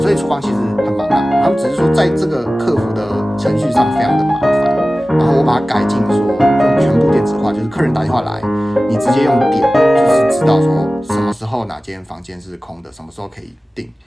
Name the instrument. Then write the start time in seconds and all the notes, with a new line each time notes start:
upright piano
Already playing: D#2 D#3 A#4
0.11 G3 A#3 C#4
0.43 G#1 G#2
0.78 G#3 D#4 C5
0.99 D#5
1.10 C#2 C#3 G#5
1.31 F5
1.44 G#3 F4 C#5
1.64 C5
1.78 D#2 D#3 A#4
2.10 D#3 G3 D#4
2.46 A#1 A#2
2.76 A1 A2
3.10 G#1 G#2
3.44 D#3 G#3 D#4 C5
3.62 D#5
3.75 C2 C3 G#5
3.96 F5
4.08 D#3 G#3 D#4 G5
4.29 G#5
4.41 C#2 C#3 D#5
4.64 F5
4.77 F3 A#3 C#4 D#5
4.97 C#5
5.09 D#2 D#3 A#4
5.43 G3 A#3 C#4
5.74 G#1 G#2
6.09 G#3 C4 D#4 G#4
6.29 C5
6.40 C#2 C#3 G#3 C4 F4 F5
6.60 D#5
6.75 D#2 D#3 G3 C4 F4 C#5
6.95 A#4
7.07 G#1 G#2 G#4
7.41 G#3 C4 D#4
7.75 D#2 D#3
8.09 A1 A2
8.43 G#2
8.75 G#3 C4 D#4 C5
8.95 G4 D#5
9.06 C3 C5 G#5
9.28 G#4 F5
9.41 G#3 C4 D#4 A#4 G5
9.62 C5 G#5
9.74 C#3 A#4 D#5
9.95 G#4 F5
10.08 A#3 C#4 G4 D#5
10.28 F4 C#5
10.41 D#3 C#4 A#4
10.76 G3 A#3 C#4
11.09 G#2